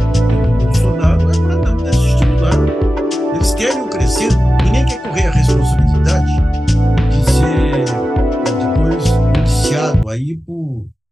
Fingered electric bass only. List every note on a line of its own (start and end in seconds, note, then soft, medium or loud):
0.00 0.12 A1 medium
0.15 0.71 A1 medium
0.74 0.88 A1 medium
1.04 1.90 E2 medium
1.93 2.49 B1 medium
2.52 2.66 D2 medium
4.30 4.87 B1 loud
5.35 5.76 B1 medium
5.79 6.65 D2 loud
6.68 7.25 A1 loud
7.27 7.41 C2 medium
9.05 9.62 A1 loud
9.94 10.03 A1 medium